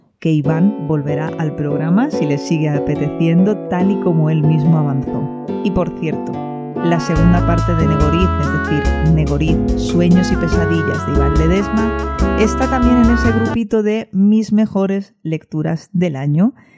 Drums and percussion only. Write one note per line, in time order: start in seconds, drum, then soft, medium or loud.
7.15 kick medium
7.15 cross-stick soft
7.15 closed hi-hat soft
7.37 closed hi-hat soft
7.58 closed hi-hat soft
7.79 closed hi-hat soft
8.00 kick soft
8.00 cross-stick medium
8.00 closed hi-hat soft
8.21 closed hi-hat soft
8.43 closed hi-hat soft
8.64 closed hi-hat soft
8.84 kick soft
8.84 cross-stick soft
8.84 closed hi-hat soft
9.05 closed hi-hat soft
9.27 cross-stick soft
9.27 closed hi-hat soft
9.47 kick soft
9.47 closed hi-hat soft
9.68 kick soft
9.68 closed hi-hat soft
9.89 cross-stick medium
9.89 closed hi-hat soft
10.11 closed hi-hat soft
10.31 kick soft
10.31 closed hi-hat soft
10.52 kick soft
10.52 cross-stick medium
10.52 closed hi-hat soft
10.74 closed hi-hat soft
10.94 closed hi-hat soft
11.14 closed hi-hat soft
11.35 kick medium
11.35 cross-stick soft
11.35 closed hi-hat soft
11.56 closed hi-hat soft
11.77 closed hi-hat soft
11.99 closed hi-hat soft
12.18 kick soft
12.18 cross-stick soft
12.18 closed hi-hat soft
12.40 closed hi-hat soft
12.61 cross-stick medium
12.61 closed hi-hat soft
12.82 kick medium
12.82 closed hi-hat soft
13.03 kick medium
13.03 closed hi-hat soft
13.24 cross-stick medium
13.24 closed hi-hat soft
13.45 closed hi-hat soft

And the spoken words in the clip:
que Iván volverá al programa si le sigue apeteciendo tal y como él mismo avanzó. Y por cierto, la segunda parte de Negoriz, es decir, Negoriz, Sueños y Pesadillas de Iván Ledesma, está también en ese grupito de mis mejores lecturas del año,